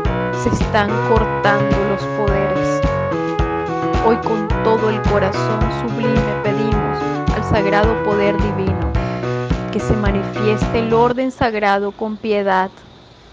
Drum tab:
CC |----------------|----------------|----------------|----------------|
HH |x-oxx-oxx-oxx-ox|x-oxx-oxx-oxx-ox|x-oxx-oxx-oxx-ox|x-oxx-oxx-ox----|
SD |----o--o----o---|----o--o----o---|----o--o----o---|----o--o----o---|
T2 |----------------|----------------|----------------|--------------o-|
FT |----------------|----------------|----------------|---------------o|
BD |o---o---o---o---|o---o---o---o---|o---o---o---o---|o---o---o---o---|

CC |x---------------|
HH |--o-x-o-x-o-x-o-|
SD |----o-------o---|
T2 |----------------|
FT |----------------|
BD |o---o---o---o---|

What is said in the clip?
se están cortando los poderes Hoy con todo el corazón sublime pedimos al sagrado poder divino que se manifieste el orden sagrado con piedad.